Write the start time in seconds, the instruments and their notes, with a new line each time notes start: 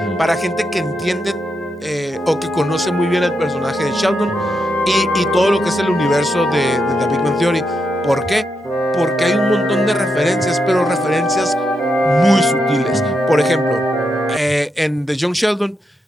Already playing: bassoon F2, french horn G#3, clarinet F4, oboe C5, flute F5
2.11 bassoon F2, french horn C4, clarinet G#4, oboe G#4, flute G#5
2.70 clarinet A#4
3.24 french horn A#3, clarinet C5
3.78 french horn G#3, clarinet C#5, flute A#5
4.33 bassoon E2, french horn G3, oboe G4, clarinet C5, flute C6
4.88 french horn G3, clarinet A#4
5.42 bassoon F2, french horn G#3, clarinet G#4, flute A#5
5.97 french horn A#3, clarinet G4
6.50 oboe F4, clarinet G#4, flute G#5
7.59 oboe G#4, clarinet A#4, flute G5
8.11 flute F5
8.65 bassoon C3, french horn C4, oboe G4, clarinet C5, flute D#5
9.17 oboe G4, clarinet A#4
9.71 french horn F4, oboe G#4, clarinet C5
10.26 french horn D#4, flute F5
10.76 bassoon B2, oboe G4, clarinet D5, flute G5
10.80 french horn D4
11.28 clarinet D5
11.79 bassoon C3, french horn C4, oboe G4, clarinet C5, flute F5
12.32 french horn A#3, clarinet A#4
12.84 french horn C4, clarinet C5, flute D#5
13.40 clarinet G5
13.93 bassoon A#2, flute C#5, clarinet F5